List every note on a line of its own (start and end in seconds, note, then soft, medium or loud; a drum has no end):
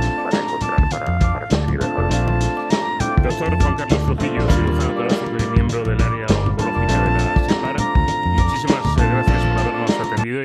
0.00 0.63 A3 medium
0.00 0.63 C4 medium
0.00 0.64 D4 medium
0.00 0.65 F4 medium
0.00 0.34 A5 medium
0.00 muted clean electric guitar stroke soft
0.00 snare soft
0.00 closed hi-hat medium
0.18 0.29 D4 soft
0.18 0.29 F4 soft
0.18 0.29 A4 soft
0.18 0.28 D5 soft
0.31 0.49 D4 medium
0.31 0.48 F4 medium
0.31 0.48 A4 medium
0.31 0.47 D5 medium
0.31 0.64 A#5 medium
0.31 snare medium
0.31 closed hi-hat medium
0.48 muted clean electric guitar stroke soft
0.48 closed hi-hat soft
0.60 0.75 D4 soft
0.60 0.75 F4 soft
0.60 0.75 A4 soft
0.60 0.76 D5 soft
0.60 0.93 A5 medium
0.60 muted fingered electric bass stroke soft
0.60 closed hi-hat medium
0.60 low conga medium
0.78 0.88 D2 medium
0.78 muted clean electric guitar stroke soft
0.78 kick medium
0.91 1.51 F5 medium
0.91 muted clean electric guitar stroke soft
0.91 muted fingered electric bass stroke soft
0.91 closed hi-hat medium
0.91 muted conga soft
0.91 high conga soft
1.07 1.31 F2 medium
1.07 muted conga soft
1.20 1.35 D4 medium
1.20 1.35 F4 medium
1.20 1.35 A4 medium
1.20 1.35 D5 medium
1.20 kick medium
1.20 closed hi-hat medium
1.20 high conga medium
1.37 muted clean electric guitar stroke soft
1.50 1.74 D2 medium
1.50 1.68 D4 medium
1.50 1.68 F4 medium
1.50 1.69 A4 medium
1.50 1.69 D5 medium
1.50 snare loud
1.50 closed hi-hat medium
1.50 muted conga soft
1.68 muted conga soft
1.68 low conga medium
1.79 2.04 A3 medium
1.79 2.04 C4 medium
1.79 2.05 D4 medium
1.79 2.06 F4 medium
1.79 2.72 A5 medium
1.79 muted clean electric guitar stroke soft
1.79 closed hi-hat medium
1.79 high conga medium
1.79 low conga medium
1.97 2.07 F1 medium
1.97 2.08 D4 soft
1.97 2.08 F4 soft
1.97 2.08 A4 soft
1.97 2.08 D5 soft
2.09 2.46 A#1 medium
2.09 2.80 A3 medium
2.09 2.81 C4 medium
2.09 2.28 D4 medium
2.09 2.81 D4 medium
2.09 2.27 F4 medium
2.09 2.82 F4 medium
2.09 2.27 A4 medium
2.09 2.26 D5 medium
2.09 closed hi-hat medium
2.27 muted clean electric guitar stroke soft
2.27 muted conga soft
2.27 high conga medium
2.40 muted clean electric guitar stroke soft
2.40 snare soft
2.40 closed hi-hat medium
2.57 2.68 D4 soft
2.57 2.68 F4 soft
2.57 2.68 A4 medium
2.57 2.67 D5 soft
2.70 2.92 D4 medium
2.70 2.87 F4 medium
2.70 2.87 A4 medium
2.70 2.86 D5 medium
2.70 3.01 A#5 medium
2.70 snare medium
2.70 closed hi-hat medium
2.70 muted conga soft
2.87 muted clean electric guitar stroke soft
2.99 3.92 A3 medium
2.99 3.93 C4 soft
2.99 3.14 D4 medium
2.99 3.93 D4 medium
2.99 3.09 E4 soft
2.99 3.14 F4 medium
2.99 3.15 A4 medium
2.99 3.15 D5 medium
2.99 3.31 G5 medium
2.99 muted fingered electric bass stroke soft
2.99 closed hi-hat medium
2.99 low conga medium
3.09 3.97 F4 medium
3.17 3.27 D2 medium
3.17 muted clean electric guitar stroke soft
3.17 kick medium
3.30 3.90 A5 medium
3.30 muted clean electric guitar stroke soft
3.30 closed hi-hat medium
3.30 high conga soft
3.46 3.70 F2 medium
3.46 muted conga soft
3.60 3.74 D4 soft
3.60 3.74 F4 medium
3.60 3.74 A4 medium
3.60 3.75 D5 medium
3.60 kick medium
3.60 closed hi-hat medium
3.60 high conga medium
3.78 muted clean electric guitar stroke soft
3.78 closed hi-hat soft
3.90 4.13 D2 medium
3.90 4.07 D4 medium
3.90 4.08 F4 medium
3.90 4.08 A4 medium
3.90 4.08 D5 medium
3.90 snare loud
3.90 closed hi-hat medium
4.08 muted conga soft
4.08 low conga medium
4.18 4.43 A3 medium
4.18 4.44 C4 medium
4.18 4.44 D4 medium
4.18 4.45 F4 medium
4.18 muted clean electric guitar stroke soft
4.18 closed hi-hat medium
4.18 high conga medium
4.18 low conga medium
4.37 4.47 A#1 medium
4.37 4.48 D4 soft
4.37 4.48 F4 soft
4.37 4.47 A4 soft
4.37 4.47 D5 soft
4.37 snare soft
4.48 4.85 D#2 medium
4.48 5.41 G3 loud
4.48 5.42 A#3 medium
4.48 4.67 D4 medium
4.48 5.42 D4 medium
4.48 5.43 F4 loud
4.48 4.67 G4 medium
4.48 4.66 A#4 medium
4.48 4.66 D5 medium
4.48 kick medium
4.48 closed hi-hat medium
4.48 muted conga soft
4.67 muted conga soft
4.67 high conga medium
4.79 muted clean electric guitar stroke soft
4.79 closed hi-hat medium
4.96 5.08 D4 soft
4.96 5.07 G4 soft
4.96 5.07 A#4 soft
4.96 5.07 D5 medium
5.09 5.27 D4 medium
5.09 5.26 G4 medium
5.09 5.26 A#4 medium
5.09 5.25 D5 medium
5.09 snare medium
5.09 closed hi-hat medium
5.09 muted conga soft
5.26 muted clean electric guitar stroke soft
5.26 muted conga soft
5.39 5.53 D4 medium
5.39 5.53 G4 medium
5.39 5.54 A#4 medium
5.39 5.54 D5 medium
5.39 muted fingered electric bass stroke soft
5.39 closed hi-hat medium
5.39 low conga medium
5.56 5.66 G2 medium
5.56 muted clean electric guitar stroke soft
5.56 kick medium
5.69 muted clean electric guitar stroke soft
5.69 closed hi-hat medium
5.69 high conga soft
5.85 6.09 A#1 medium
5.85 muted conga soft
5.99 6.13 D4 medium
5.99 6.13 G4 medium
5.99 6.13 A#4 medium
5.99 6.13 D5 medium
5.99 kick medium
5.99 closed hi-hat medium
5.99 high conga medium
6.28 6.52 G1 medium
6.28 6.46 D4 medium
6.28 6.47 G4 medium
6.28 6.47 A#4 medium
6.28 6.47 D5 medium
6.28 snare medium
6.28 closed hi-hat medium
6.28 muted conga soft
6.46 low conga medium
6.58 6.82 G3 medium
6.58 6.83 A#3 medium
6.58 6.83 D4 medium
6.58 6.84 F4 medium
6.58 7.50 A5 loud
6.58 muted clean electric guitar stroke soft
6.58 closed hi-hat medium
6.58 high conga medium
6.58 low conga medium
6.75 6.86 F1 medium
6.75 6.86 D4 soft
6.75 6.86 G4 soft
6.75 6.86 A#4 soft
6.75 6.86 D5 medium
6.88 7.24 A#1 loud
6.88 7.59 A3 medium
6.88 7.06 C4 medium
6.88 7.59 C4 medium
6.88 7.60 D4 medium
6.88 7.05 F4 medium
6.88 7.60 F4 medium
6.88 7.05 A4 medium
6.88 7.04 D5 medium
6.88 closed hi-hat medium
7.05 muted clean electric guitar stroke soft
7.05 high conga medium
7.18 muted clean electric guitar stroke soft
7.18 closed hi-hat medium
7.35 7.47 C4 soft
7.35 7.46 F4 soft
7.35 7.46 A4 soft
7.35 7.46 D5 soft
7.35 kick medium
7.48 7.66 C4 medium
7.48 7.65 F4 medium
7.48 7.64 A4 medium
7.48 7.64 D5 medium
7.48 7.78 A#5 medium
7.48 snare medium
7.48 closed hi-hat medium
7.48 muted conga soft
7.65 muted clean electric guitar stroke soft
7.65 muted conga soft
7.77 8.70 A3 medium
7.77 7.92 C4 soft
7.77 8.70 C4 medium
7.77 8.71 D4 medium
7.77 7.92 F4 medium
7.77 8.72 F4 medium
7.77 7.92 A4 medium
7.77 7.93 D5 soft
7.77 8.94 A#5 loud
7.77 muted fingered electric bass stroke soft
7.77 closed hi-hat medium
7.77 low conga medium
7.95 8.05 D2 medium
7.95 muted clean electric guitar stroke soft
7.95 kick medium
8.07 muted clean electric guitar stroke soft
8.07 muted fingered electric bass stroke soft
8.07 closed hi-hat medium
8.07 muted conga soft
8.07 high conga soft
8.23 8.48 F2 medium
8.23 muted conga soft
8.37 8.52 C4 medium
8.37 8.52 F4 medium
8.37 8.52 A4 medium
8.37 8.52 D5 medium
8.37 kick medium
8.37 closed hi-hat medium
8.37 high conga medium
8.55 muted clean electric guitar stroke soft
8.55 closed hi-hat soft
8.67 8.96 C4 medium
8.67 8.96 F4 medium
8.67 8.96 A4 medium
8.67 8.96 D5 medium
8.67 muted fingered electric bass stroke soft
8.67 snare loud
8.67 closed hi-hat medium
8.85 8.95 D2 medium
8.85 muted conga soft
8.85 low conga medium
8.96 9.20 A#2 medium
8.96 9.21 A3 medium
8.96 9.22 C4 medium
8.96 9.22 D4 medium
8.96 9.23 F4 medium
8.96 9.90 A5 medium
8.96 muted clean electric guitar stroke soft
8.96 kick medium
8.96 closed hi-hat medium
8.96 high conga medium
8.96 low conga medium
9.15 muted clean electric guitar stroke soft
9.26 9.63 A#1 medium
9.26 10.19 A3 medium
9.26 10.20 C4 medium
9.26 9.45 D4 medium
9.26 10.20 D4 medium
9.26 9.44 F4 medium
9.26 10.21 F4 medium
9.26 9.43 A4 medium
9.26 9.43 D5 medium
9.26 kick medium
9.26 crash medium
9.26 muted conga soft
9.44 muted clean electric guitar stroke soft
9.44 high conga medium
9.57 muted clean electric guitar stroke soft
9.57 snare soft
9.57 closed hi-hat medium
9.74 9.85 D4 soft
9.74 9.85 F4 soft
9.74 9.85 A4 soft
9.74 9.85 D5 soft
9.86 10.04 D4 medium
9.86 10.04 F4 medium
9.86 10.04 A4 medium
9.86 10.03 D5 medium
9.86 10.18 A#5 medium
9.86 snare medium
9.86 closed hi-hat medium
10.04 muted clean electric guitar stroke soft
10.04 closed hi-hat soft
10.04 muted conga soft
10.17 10.24 D4 soft
10.17 10.24 F4 soft
10.17 10.24 A4 soft
10.17 10.24 D5 medium
10.17 10.24 A5 medium
10.17 muted fingered electric bass stroke soft
10.17 closed hi-hat medium
10.17 low conga medium